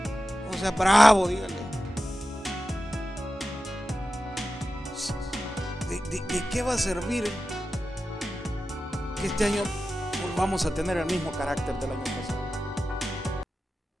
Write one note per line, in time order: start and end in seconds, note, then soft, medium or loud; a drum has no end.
0.00 0.16 B1 medium
0.00 0.49 B2 medium
0.00 0.29 A3 medium
0.00 0.29 C#4 medium
0.00 0.29 E4 medium
0.00 0.30 A4 medium
0.00 1.00 A4 medium
0.00 0.99 E5 medium
0.00 1.00 C#6 medium
0.05 0.56 C#4 medium
0.05 kick loud
0.05 closed hi-hat medium
0.29 0.47 B1 medium
0.29 closed hi-hat medium
0.41 0.73 A3 medium
0.41 0.73 C#4 medium
0.41 0.74 E4 medium
0.41 0.74 A4 medium
0.53 0.70 B1 medium
0.53 1.01 B3 medium
0.53 snare loud
0.53 closed hi-hat medium
0.77 0.94 A1 medium
0.77 kick medium
0.77 closed hi-hat medium
0.88 1.01 A3 medium
0.88 1.00 C#4 medium
0.88 1.00 E4 medium
0.88 1.01 A4 medium
1.00 1.18 F#1 medium
1.00 1.10 A#3 medium
1.00 1.13 A#3 medium
1.00 1.11 C#4 medium
1.00 1.11 E4 medium
1.00 1.11 F#4 medium
1.00 1.96 A#4 medium
1.00 1.96 F#5 medium
1.00 1.96 E6 medium
1.00 closed hi-hat medium
1.13 1.45 A#3 medium
1.13 1.45 C#4 medium
1.13 1.46 E4 medium
1.13 1.46 F#4 medium
1.25 1.42 F#1 medium
1.25 1.48 A#3 medium
1.25 kick medium
1.25 closed hi-hat medium
1.49 1.66 F#1 loud
1.49 1.83 A#3 medium
1.49 snare medium
1.49 closed hi-hat medium
1.60 1.85 A#3 medium
1.60 1.85 C#4 medium
1.60 1.85 E4 medium
1.60 1.86 F#4 medium
1.60 high tom medium
1.73 1.91 B1 medium
1.73 closed hi-hat medium
1.73 mid tom medium
1.85 floor tom medium
1.96 2.14 C#2 loud
1.96 2.65 C#3 medium
1.96 2.21 G#3 medium
1.96 2.21 C#4 medium
1.96 2.21 E4 medium
1.96 2.22 G#4 medium
1.96 5.54 E5 medium
1.96 3.87 G#5 medium
1.96 3.87 E6 medium
1.96 kick loud
1.96 closed hi-hat medium
1.96 crash medium
2.21 2.38 C#2 medium
2.21 closed hi-hat medium
2.33 2.73 G#3 medium
2.33 2.74 C#4 medium
2.33 2.74 E4 medium
2.33 2.74 F#4 medium
2.45 2.62 C#2 medium
2.45 2.71 F#4 loud
2.45 snare loud
2.45 closed hi-hat medium
2.69 2.95 E2 medium
2.69 2.94 E4 medium
2.69 kick medium
2.69 closed hi-hat medium
2.93 3.09 G#3 medium
2.93 3.09 C#4 medium
2.93 3.10 E4 medium
2.93 3.19 E4 medium
2.93 3.10 G#4 medium
2.93 kick medium
2.93 closed hi-hat medium
3.17 3.34 C#2 medium
3.17 3.41 G#3 medium
3.17 3.41 C#4 medium
3.17 3.66 C#4 medium
3.17 3.42 E4 medium
3.17 3.42 G#4 medium
3.17 closed hi-hat medium
3.41 3.58 C#2 loud
3.41 3.51 E3 medium
3.41 3.51 C#4 medium
3.41 3.51 G#4 medium
3.41 snare loud
3.41 closed hi-hat medium
3.53 3.77 G#3 medium
3.53 3.77 C#4 medium
3.53 3.78 E4 medium
3.53 3.78 G#4 medium
3.65 3.82 G#1 medium
3.65 3.81 E3 medium
3.65 3.81 C#4 medium
3.65 3.92 C#4 medium
3.65 3.81 G#4 loud
3.65 closed hi-hat medium
3.88 4.06 B1 loud
3.88 4.57 B2 medium
3.88 4.86 B3 medium
3.88 4.13 C#4 medium
3.88 4.13 D4 medium
3.88 4.13 F#4 medium
3.88 4.14 B4 medium
3.88 5.56 B5 medium
3.88 7.46 D6 medium
3.88 kick loud
3.88 closed hi-hat medium
4.13 4.31 B1 medium
4.13 closed hi-hat medium
4.25 4.65 C#4 medium
4.25 4.65 D4 medium
4.25 4.66 F#4 medium
4.25 4.66 B4 medium
4.37 4.54 B1 medium
4.37 snare loud
4.37 closed hi-hat medium
4.61 4.87 D2 medium
4.61 kick medium
4.61 closed hi-hat medium
4.85 5.01 C#4 medium
4.85 5.01 D4 medium
4.85 5.01 F#4 medium
4.85 5.02 B4 medium
4.85 closed hi-hat medium
5.09 5.26 B1 loud
5.09 5.33 C#4 medium
5.09 5.33 D4 medium
5.09 5.34 F#4 medium
5.09 5.34 B4 medium
5.09 kick medium
5.09 closed hi-hat medium
5.33 5.51 B1 loud
5.33 5.44 D3 medium
5.33 5.44 C#4 medium
5.33 5.43 F#4 medium
5.33 snare loud
5.33 closed hi-hat medium
5.45 5.57 C#4 medium
5.45 5.56 D4 medium
5.45 5.57 F#4 medium
5.45 5.56 B4 medium
5.57 5.92 G1 medium
5.57 6.25 G2 medium
5.57 5.72 D3 medium
5.57 6.05 B3 medium
5.57 5.73 B3 medium
5.57 6.05 D4 medium
5.57 6.05 G4 medium
5.57 5.73 G4 loud
5.57 7.47 B4 medium
5.57 6.05 B4 loud
5.57 7.47 G5 medium
5.57 kick loud
5.57 closed hi-hat medium
5.81 kick loud
5.81 closed hi-hat medium
6.05 6.23 G1 loud
6.05 closed hi-hat medium
6.17 6.58 B3 medium
6.17 6.58 D4 medium
6.17 6.58 G4 medium
6.17 6.58 B4 medium
6.29 6.47 G1 medium
6.29 6.56 F#4 loud
6.29 snare loud
6.29 closed hi-hat medium
6.53 6.79 G1 medium
6.53 6.77 E4 medium
6.53 kick medium
6.53 closed hi-hat medium
6.77 6.93 B3 medium
6.77 6.93 D4 medium
6.77 6.89 E4 medium
6.77 6.94 G4 medium
6.77 6.94 B4 medium
6.77 kick medium
6.77 closed hi-hat medium
7.01 7.19 G1 medium
7.01 7.25 B3 medium
7.01 7.25 D4 medium
7.01 7.47 D4 loud
7.01 7.26 G4 medium
7.01 7.26 B4 medium
7.01 closed hi-hat medium
7.25 7.42 G1 loud
7.25 7.36 D3 medium
7.25 7.36 B3 medium
7.25 7.36 G4 medium
7.25 snare loud
7.25 closed hi-hat medium
7.37 7.49 B3 medium
7.37 7.49 D4 medium
7.37 7.50 G4 medium
7.37 7.50 B4 medium
7.49 7.84 A1 loud
7.49 8.17 A2 medium
7.49 7.65 C#3 medium
7.49 7.65 A3 medium
7.49 7.97 C#4 medium
7.49 7.97 E4 medium
7.49 7.65 F#4 loud
7.49 7.98 F#4 medium
7.49 7.61 F#4 medium
7.49 8.68 A4 medium
7.49 7.98 A4 medium
7.49 9.63 F#5 medium
7.49 8.68 C#6 medium
7.49 closed hi-hat medium
7.73 8.66 C#4 medium
7.73 kick loud
7.73 closed hi-hat medium
7.97 8.14 A1 loud
7.97 closed hi-hat medium
8.09 8.49 C#4 medium
8.09 8.50 E4 medium
8.09 8.50 F#4 medium
8.09 8.50 A4 medium
8.21 8.38 A1 loud
8.21 snare loud
8.21 closed hi-hat medium
8.45 8.62 A1 medium
8.45 kick medium
8.45 closed hi-hat medium
8.69 8.87 D2 medium
8.69 9.37 D3 medium
8.69 8.85 C4 medium
8.69 8.85 D4 medium
8.69 8.86 F#4 medium
8.69 8.86 A4 medium
8.69 9.64 C5 medium
8.69 9.64 D6 medium
8.69 closed hi-hat medium
8.93 9.11 D2 medium
8.93 9.17 C4 medium
8.93 9.17 D4 medium
8.93 9.18 F#4 medium
8.93 9.18 A4 medium
8.93 kick medium
8.93 closed hi-hat medium
9.17 9.42 D2 loud
9.17 9.28 D3 medium
9.17 9.28 C4 medium
9.17 9.28 F#4 medium
9.17 snare medium
9.17 closed hi-hat medium
9.29 9.53 C4 medium
9.29 9.54 D4 medium
9.29 9.54 F#4 medium
9.29 9.54 A4 medium
9.29 snare medium
9.41 9.58 F#1 medium
9.41 9.72 F#3 medium
9.41 9.72 D4 loud
9.41 9.72 A4 loud
9.41 snare medium
9.41 open hi-hat medium
9.53 snare medium
9.65 9.82 G1 loud
9.65 10.34 G2 medium
9.65 9.90 D4 medium
9.65 9.90 F#4 medium
9.65 13.43 G4 medium
9.65 9.91 G4 loud
9.65 9.90 G4 medium
9.65 13.43 F#5 medium
9.65 13.43 B5 medium
9.65 kick loud
9.65 closed hi-hat medium
9.65 crash medium
9.89 10.07 G1 medium
9.89 10.15 F#4 loud
9.89 closed hi-hat medium
10.01 10.26 D4 medium
10.01 10.26 F#4 medium
10.01 10.26 G4 medium
10.01 10.26 B4 medium
10.13 10.31 G1 loud
10.13 10.39 G4 loud
10.13 snare loud
10.13 closed hi-hat loud
10.13 tambourine medium
10.37 10.54 G1 medium
10.37 10.53 D4 medium
10.37 10.64 F#4 loud
10.37 10.54 F#4 medium
10.37 10.54 G4 medium
10.37 10.54 B4 medium
10.37 kick medium
10.37 closed hi-hat medium
10.61 10.79 G1 loud
10.61 10.85 D4 medium
10.61 11.58 D4 loud
10.61 10.85 F#4 medium
10.61 10.86 G4 medium
10.61 10.86 A#4 medium
10.61 kick medium
10.61 closed hi-hat medium
10.85 11.03 F#1 medium
10.85 closed hi-hat medium
10.97 11.21 D4 medium
10.97 11.22 F#4 medium
10.97 11.22 G4 medium
10.97 11.22 A#4 medium
11.09 11.27 G1 loud
11.09 snare loud
11.09 closed hi-hat medium
11.09 tambourine medium
11.33 11.51 F#1 medium
11.33 11.49 D4 medium
11.33 11.50 F#4 medium
11.33 11.50 G4 medium
11.33 11.50 B4 medium
11.33 closed hi-hat medium
11.57 11.75 G1 loud
11.57 12.25 G2 medium
11.57 11.80 B3 medium
11.57 11.81 D4 medium
11.57 11.82 F#4 medium
11.57 11.82 G4 medium
11.57 11.82 C#5 medium
11.57 kick loud
11.57 closed hi-hat loud
11.81 11.99 G1 medium
11.81 12.74 B3 medium
11.81 closed hi-hat medium
11.93 12.17 D4 medium
11.93 12.18 F#4 medium
11.93 12.18 G4 medium
11.93 12.18 B4 medium
12.05 12.23 G1 loud
12.05 snare loud
12.05 closed hi-hat loud
12.05 tambourine medium
12.29 12.47 G1 loud
12.29 12.45 D4 medium
12.29 12.45 F#4 medium
12.29 12.46 G4 medium
12.29 12.46 B4 medium
12.29 kick medium
12.29 closed hi-hat medium
12.53 12.70 G1 loud
12.53 12.77 D4 medium
12.53 12.77 F#4 medium
12.53 12.78 G4 medium
12.53 12.78 B4 medium
12.53 closed hi-hat medium
12.77 12.95 F#1 medium
12.77 kick medium
12.77 closed hi-hat medium
12.89 13.13 D4 medium
12.89 13.14 F#4 medium
12.89 13.14 G4 medium
12.89 13.14 B4 loud
13.01 13.19 G1 loud
13.01 snare loud
13.01 closed hi-hat medium
13.01 tambourine medium
13.25 13.43 F#1 loud
13.25 13.41 D4 medium
13.25 13.41 F#4 medium
13.25 13.42 G4 medium
13.25 13.42 C#5 loud
13.25 kick loud
13.25 closed hi-hat medium